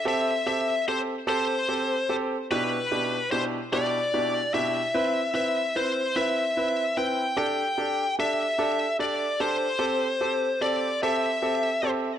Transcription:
<<
  \new Staff \with { instrumentName = "Lead electric guitar" } { \time 6/8 \key a \dorian \tempo 4. = 49 e''8 e''8 c''8 c''4 r8 | b'4 c''8 d''4 e''8~ | e''8 e''8 c''8 e''4 g''8 | g''4 e''4 d''8 c''8~ |
c''4 d''8 e''4 r8 | }
  \new Staff \with { instrumentName = "Grand piano" } { \time 6/8 \key a \dorian <c' g' a'>8 <c' g' a'>8 <c' g' a'>8 <c' g' a'>8 <c' g' a'>8 <c' g' a'>8 | <b, d' e' g'>8 <b, d' e' g'>8 <b, d' e' g'>8 <b, d' e' g'>8 <b, d' e' g'>8 <b, d' e' g'>8 | <c' e' b'>8 <c' e' b'>8 <c' e' b'>8 <c' e' b'>8 <c' e' b'>8 <c' e' b'>8 | <d' g' a'>8 <d' g' a'>8 <d' g' a'>8 <d' g' a'>8 <d' g' a'>8 <d' g' a'>8 |
<c' g' a'>8 <c' g' a'>8 <c' g' a'>8 <c' g' a'>8 <c' g' a'>8 <c' g' a'>8 | }
>>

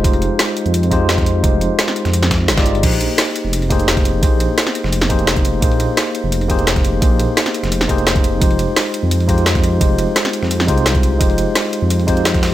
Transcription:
<<
  \new Staff \with { instrumentName = "Tine electric piano" } { \time 4/4 \key bes \dorian \tempo 4 = 172 <aes ees' f' g' c''>2~ <aes ees' f' g' c''>8 <aes ees' f' g' c''>4. | <aes ees' f' g' c''>2~ <aes ees' f' g' c''>8 r8. <aes ees' f' g' d''>8. | <bes ees' g' aes' c''>2~ <bes ees' g' aes' c''>8 <bes ees' g' aes' c''>4. | <bes ees' g' aes' c''>2~ <bes ees' g' aes' c''>8 <bes ees' g' aes' c''>4. |
<bes ees' g' aes' c''>2~ <bes ees' g' aes' c''>8 <bes ees' g' aes' c''>4. | <bes ees' g' aes' c''>2~ <bes ees' g' aes' c''>8 <bes ees' g' aes' c''>4. | <aes ees' f' g' c''>2~ <aes ees' f' g' c''>8 <aes ees' f' g' c''>4. | <aes ees' f' g' c''>2~ <aes ees' f' g' c''>8 <aes ees' f' g' c''>4. |
<aes ees' f' g' c''>2~ <aes ees' f' g' c''>8 <aes ees' f' g' c''>4. | }
  \new Staff \with { instrumentName = "Detuned saw bass" } { \clef bass \time 4/4 \key bes \dorian f,,8. r4 f,2~ f,16 | f,,8. r4 f,4~ f,16 g,,4 | bes,,8. r4 f,,2~ f,,16 | bes,,8. r4 f,,8. f,,4 f,,8 |
bes,,8. r4 f,,2~ f,,16 | bes,,8. r4 f,,8. f,,4 f,,8 | f,,8. r4 f,2~ f,16 | f,,8. r4 f,8. c,4 c,8 |
f,,8. r4 f,2~ f,16 | }
  \new DrumStaff \with { instrumentName = "Drums" } \drummode { \time 4/4 <hh bd>16 hh16 hh8 <hh hho sn>8 hh16 hh16 hh16 hh16 <hh bd>8 <hh sn>16 <hh bd sn>16 hh8 | <hh bd>8 hh8 <hh sn>16 sn16 hh16 <hh sn>16 hh16 <hh sn>16 <hh bd sn>8 <hh sn>16 <hh bd sn>16 hh16 hh16 | <cymc hh bd cymr>16 hh16 <hh cymr>8 <hh hho cymr sn>8 <hh cymr>8 <hh cymr>16 hh16 <hh bd cymr>16 hh16 <hh cymr sn>16 <hh bd sn>16 <hh cymr>8 | <hh bd cymr>8 <hh cymr>8 <hh cymr sn>16 sn16 <hh cymr>16 sn16 <hh cymr>16 sn16 <hh bd cymr>16 hh16 <hh cymr sn>16 <hh bd>16 <hh cymr>8 |
<hh bd cymr>16 hh16 <hh cymr>8 <hh hho cymr sn>8 <hh cymr>8 <hh cymr>16 hh16 <hh bd cymr>16 hh16 <hh cymr sn>16 <hh bd sn>16 <hh cymr>8 | <hh bd cymr>8 <hh cymr>8 <hh cymr sn>16 <hh sn>16 <hh cymr>16 <hh sn>16 <hh cymr>16 sn16 <hh bd cymr>16 hh16 <hh cymr sn>16 <hh bd>16 <hh cymr>8 | <hh bd cymr>16 hh16 <hh cymr>8 <hh hho cymr sn>8 <hh cymr>8 <hh cymr>16 hh16 <hh bd cymr>16 hh16 <hh cymr sn>16 <hh bd sn>16 <hh cymr>8 | <hh bd cymr>8 <hh cymr>8 <hh cymr sn>16 sn16 <hh cymr>16 sn16 <hh cymr>16 sn16 <hh bd cymr>16 hh16 <hh cymr sn>16 <hh bd>16 <hh cymr>8 |
<hh bd cymr>16 hh16 <hh cymr>8 <hh hho cymr sn>8 <hh cymr>8 <hh cymr>16 hh16 <hh bd cymr>16 hh16 <hh cymr sn>16 <hh bd sn>16 <hh hho cymr sn>8 | }
>>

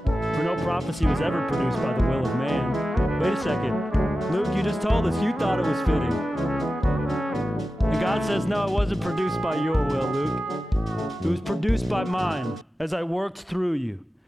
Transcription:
<<
  \new Staff \with { instrumentName = "Flugelhorn" } { \time 2/4 \key a \major \tempo 4 = 124 e'4. r8 | gis'16 b'16 a'8 gis'8 fis'8 | e'8 fis'8 gis'8 e'8 | fis'16 b'16 a'8 fis'8 fis'8 |
d'8 fis'8 fis'8 e'8 | e'16 fis'16 gis'8 gis'16 b'16 a'8 | gis'32 a'32 gis'16 b'8 gis'32 gis'32 a'16 gis'8 | fis'16 b'16 a'8 fis'8 r8 |
e'4. r8 | r8 gis'4. | a'8 gis'4. | fis'4 r4 |
r8 fis'4. | }
  \new Staff \with { instrumentName = "Trumpet" } { \time 2/4 \key a \major a'4. r8 | b16 d'16 cis'8 b8 a8 | gis8 a8 b8 gis8 | b16 d'16 cis'8 b8 a8 |
gis8 a8 b8 gis8 | gis16 a16 b8 cis'16 d'16 cis'8 | b32 cis'32 b16 d'8 cis'32 b32 cis'16 b8 | b16 d'16 cis'8 b8 r8 |
a4. r8 | r2 | r2 | r2 |
r2 | }
  \new Staff \with { instrumentName = "Trombone" } { \clef bass \time 2/4 \key a \major cis'8 cis'8 cis'8 cis'8 | gis8 gis8 gis8 gis8 | gis8 gis8 gis8 gis8 | a8 a8 a8 a8 |
a8 a8 a8 a8 | gis8 gis8 gis8 gis8 | gis8 gis8 gis8 gis8 | fis8 fis8 fis8 fis8 |
e8 e8 e8 e8 | r8 e8 r8 e8 | r8 fis8 r8 fis8 | r8 a8 r8 a8 |
r8 b8 r8 b8 | }
  \new Staff \with { instrumentName = "Euphonium" } { \clef bass \time 2/4 \key a \major e8 e8 e8 e8 | e8 e8 e8 e8 | e8 e8 e8 e8 | fis8 fis8 fis8 fis8 |
fis8 fis8 fis8 fis8 | e8 e8 e8 e8 | e8 e8 e8 e8 | d8 d8 d8 d8 |
cis8 cis8 cis8 cis8 | r8 cis8 r8 cis8 | r8 d8 r8 d8 | r8 cis8 r8 cis8 |
r8 d8 r8 d8 | }
  \new Staff \with { instrumentName = "Tuba" } { \clef bass \time 2/4 \key a \major a,,4 f,,4 | e,,4 b,,4 | e,,4 cis,4 | d,4 a,,4 |
d,4 dis,4 | e,4 b,,4 | e,4 cis,4 | d,4 a,,4 |
a,,8 cis,8 b,,8 a,,8 | a,,4 bes,,8 r8 | b,,4 b,,8 r8 | a,,4 fis,8 r8 |
b,,4 gis,,8 r8 | }
  \new DrumStaff \with { instrumentName = "Drums" } \drummode { \time 2/4 bd16 sn16 sn8 sn8 sn16 sn16 | bd4 sn8 sn8 | bd8 sn8 sn8 sn8 | bd8 sn8 sn4 |
bd8 sn16 sn16 sn16 sn16 sn8 | bd8 sn8 sn8 sn8 | bd8 sn8 sn8 sn8 | bd8 sn8 sn8 sn8 |
bd16 sn16 sn8 sn8 sn16 sn16 | bd16 sn16 sn16 sn16 sn8 sn8 | bd16 sn16 sn16 sn16 sn8 sn8 | bd16 sn16 sn16 sn16 sn8 sn8 |
bd16 sn8 sn16 sn16 sn16 sn16 sn16 | }
>>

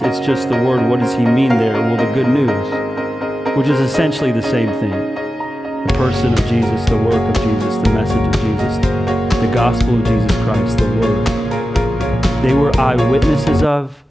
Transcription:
<<
  \new Staff \with { instrumentName = "Upright piano" } { \time 4/4 \key bes \minor \tempo 4 = 123 << { ges''8 r2. r8 | r1 | r2. bes''8 ees''8~ | ees''8 r2. r8 |
r1 | r1 | r1 | } \\ { <des' ges' bes' ees''>8 <des' ges' bes' c''>8 <des' ges' bes' ees''>8 <des' ges' bes' ees''>8 <des' ges' bes' c''>8 <des' ges' bes' ees''>8 <des' ges' bes' f''>8 <des' ges' bes' ees''>8 | <c' aes' bes' ees''>8 <c' aes' bes' ees''>8 <c' aes' bes' ees''>8 <c' aes' bes' ees''>8 <c' aes' bes' ees''>8 <c' aes' bes' ees''>8 <c' aes' bes' ees''>8 <c' aes' bes' c''>8 | <des' ees' aes' ees''>8 <des' ees' aes' ees''>8 <des' ees' aes' ees''>8 <des' ees' aes' ees''>8 <des' ees' aes' ees''>8 <des' ees' aes' ees''>8 r4 | <bes ges' aes' des''>8 <bes ges' aes' des''>8 <bes ges' aes' ees''>8 <bes ges' aes' bes'>8 <bes ges' aes' des''>8 <bes ges' aes' des''>8 <bes ges' aes' des''>8 <bes ges' aes' des''>8 |
<bes ges' aes' bes'>8 <bes ges' aes' des''>8 <bes ges' aes' des''>8 <bes ges' aes' ees''>8 <bes ges' aes' c''>8 <bes ges' aes' des''>8 <bes ges' aes' des''>8 <bes f' aes' des''>8~ | <bes f' aes' des''>8 <bes f' aes' des''>8 <bes f' aes' des''>8 <bes f' aes' des''>8 <bes f' aes' c''>8 <bes f' aes' des''>8 <bes f' aes' des''>8 <bes f' aes' bes'>8 | <bes f' aes' bes'>8 <bes f' aes' des''>8 <bes f' aes' des''>8 <bes f' aes' des''>8 <bes f' aes' bes'>8 <bes f' aes' des''>8 <bes f' aes' des''>8 <bes ges' aes' des''>8 | } >> }
  \new Staff \with { instrumentName = "Upright piano" } { \clef bass \time 4/4 \key bes \minor <ges,, ges,>1 | <aes,, aes,>1 | <des, des>1 | r1 |
r2. r8 bes,8~ | bes,4 r2 r8 bes,8~ | bes,4 r2. | }
  \new Staff \with { instrumentName = "Analog synth pad" } { \time 4/4 \key bes \minor << { r1 | r1 | r1 | aes'1 |
bes'2.~ bes'8 aes'8~ | aes'1~ | aes'2.~ aes'8 ges'8 | } \\ { r1 | r1 | r1 | <ges bes>1~ |
<ges bes>2.~ <ges bes>8 <des bes>8~ | <des bes>1~ | <des bes>2.~ <des bes>8 <bes, aes>8 | } >> }
  \new Staff \with { instrumentName = "Picked electric bass" } { \clef bass \time 4/4 \key bes \minor r1 | r1 | r1 | ges,,8. ges,,16 r4 ges,,4. r8 |
ges,,8. ges,,16 ges,,4 ges,,4. bes,,8~ | bes,,8. bes,,16 bes,,4 bes,,4. r8 | bes,,8. bes,,16 bes,,4 bes,,4. ges,,8 | }
  \new DrumStaff \with { instrumentName = "Drums" } \drummode { \time 4/4 r4 r4 r4 r4 | r4 r4 r4 r4 | r4 r4 r4 r4 | <cymc bd>8 hh8 <hc hh bd sn>8 hh8 <hh bd>8 hh8 <hc hh bd sn>8 hh8 |
<hh bd>8 <hh tomfh>8 <hc hh bd sn>8 hh8 <hh bd>8 hh8 <hc hh bd sn>8 hh8 | <hh bd>8 <hh tomfh>8 <hc hh bd sn>8 hh8 <hh bd>8 hh8 <hc hh bd sn>8 hh8 | <hh bd>8 <hh tomfh>8 <hc hh bd sn>8 hh8 <hh bd>8 hh8 <bd sn>16 tommh16 toml16 tomfh16 | }
>>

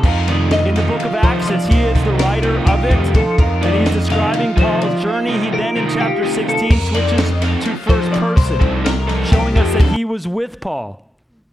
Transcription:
<<
  \new Staff \with { instrumentName = "Clean electric guitar" } { \time 7/8 \key c \dorian \tempo 4 = 126 bes'8 d''8 ees''8 f''4 c''8 d''8 | c''4 bes'4 g'4 a'8 | bes'8 d''8 ees''8 f''4 c''8 d''8 | c''4 bes'4 g'4 a'8 |
bes'8 d''8 ees''8 f''4 c''8 d''8 | c''4 bes'4 g'4 a'8 | }
  \new Staff \with { instrumentName = "Clean electric guitar" } { \time 7/8 \key c \dorian << { <ees' f'>8 ees'8 d'16 f'16 ees'8 f'8 ees'8 f'8 | <ees' f'>8 ees'8 f'8 c'16 ees'16 f'8 ees'8 f'8 | <ees' f'>8 ees'8 d'16 f'16 ees'8 f'8 ees'8 f'8 | <ees' f'>8 ees'8 f'8 c'16 ees'16 f'8 ees'8 f'8 |
r2. r8 | r2. r8 | } \\ { f2~ f8 c4 | f2~ f8 c4 | f2~ f8 c4 | f2~ f8 c4 |
r2. r8 | r2. r8 | } >> }
  \new Staff \with { instrumentName = "Overdriven electric guitar" } { \time 7/8 \key c \dorian r8 <c ees a ees'>8 r8 <c ees a ees'>8 r8 <c ees a ees'>8 r8 | r8 <c ees a ees'>8 r8 <c ees a ees'>8 r8 <c ees a ees'>8 r8 | r8 <c ees a ees'>8 r8 <c ees a ees'>8 r8 <c ees a ees'>8 r8 | r8 <c ees a ees'>8 r8 <c ees a ees'>8 r8 <c ees a ees'>8 r8 |
r8 <f c' ees' a'>8 r8 <f c' ees' a'>8 r8 <f c' ees' a'>8 r8 | r8 <f c' ees' a'>8 r8 <f c' ees' a'>8 r8 <f c' ees' a'>8 r8 | }
  \new Staff \with { instrumentName = "Picked electric bass" } { \clef bass \time 7/8 \key c \dorian f,2 r8 f4 | c,8 c,4. c,8 f,8 f8 | f,2 r8 f4 | r2. r8 |
f,2 r8 f4 | c,8 c,4. c,8 f,8 d,8 | }
  \new DrumStaff \with { instrumentName = "Drums" } \drummode { \time 7/8 <cymc bd>8 cymr8 <cymr sn>8 <cymr sn>8 cymr8 <bd cymr>8 cymr8 | <bd cymr>8 <bd cymr sn>8 <cymr sn>8 cymr8 <bd cymr>8 <bd cymr>8 <bd cymr>8 | <bd cymr>8 cymr8 <cymr sn>8 <cymr sn>8 cymr8 <bd cymr>8 cymr8 | r4 r4 r4. |
<cymc bd>8 cymr8 <cymr sn>8 <cymr sn>8 cymr8 <bd cymr>8 cymr8 | <bd cymr>8 <bd cymr>8 <cymr sn>8 <cymr sn>8 <bd cymr>8 <bd cymr>8 <bd cymr>8 | }
>>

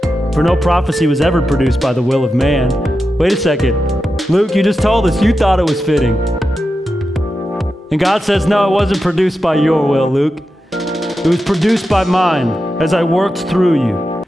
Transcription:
<<
  \new Staff \with { instrumentName = "Marimba" } { \time 4/4 \key g \dorian \tempo 4 = 101 c''16 r8 a'16 r8 a'16 r16 bes'8. r8. c''16 r16 | bes'16 r8 g'16 r8 bes'16 r16 bes'8. r8. c''16 r16 | c''16 r8 a'16 r8 a'16 r16 bes'8. r16 g'16 r16 f'16 r16 | r1 |
r1 | r1 | }
  \new Staff \with { instrumentName = "Tonewheel organ" } { \time 4/4 \key g \dorian <e a c' g'>4 r4 <f bes d' bes'>8. <f bes d' bes'>16 r4 | <f bes d' g'>4 r4 <e g c' g'>8. <e g c' g'>16 r4 | <e a c' g'>4 r4 <f bes d' bes'>8. <f bes d' bes'>16 r4 | <f bes d' g'>4 r4 <e g c' g'>8. <e g c' g'>16 r4 |
<e a c' g'>4 r4 <f bes d' bes'>8. <f bes d' bes'>16 r4 | <f bes d' g'>1 | }
  \new Staff \with { instrumentName = "Sub bass" } { \clef bass \time 4/4 \key g \dorian a,,8. c,8. r8 bes,,8. c,16 r4 | g,,8. bes,,8. r8 c,8. d,16 r4 | a,,8. c,8. r8 bes,,8. c,16 r4 | r1 |
r1 | r1 | }
  \new DrumStaff \with { instrumentName = "Drums" } \drummode { \time 4/4 <hh bd>8 hh16 bd16 hh8 hh8 <hh bd>8 hh16 bd16 <hh sn>8 hh8 | <hh bd>8 hh16 bd16 hh8 <hh sn>8 <hh bd>8 hh16 bd16 <hh sn>8 hh8 | <hh bd>8 hh16 bd16 hh8 <hh sn>8 hh8 hh16 <bd ss>16 <hh tommh>8 <hh toml>16 tomfh16 | bd8. bd16 r8 sn8 bd8. bd16 sn4 |
r4 r4 sn32 sn32 sn32 sn32 sn32 sn32 sn32 sn32 sn32 sn32 sn32 sn32 sn32 sn32 sn32 sn32 | <cymc bd>4 r4 r4 r4 | }
>>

